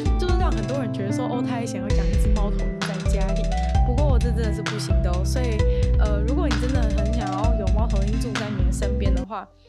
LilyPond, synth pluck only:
\new Staff \with { instrumentName = "Synth pluck" } { \time 4/4 \key e \minor \tempo 4 = 130 r1 | b'2~ b'8 d''8 e''8 fis''8 | g''2~ g''8 e''8 r4 | b'2~ b'8 d''8 e''8 fis''8 |
e''2 r4 b'8 c''8 | }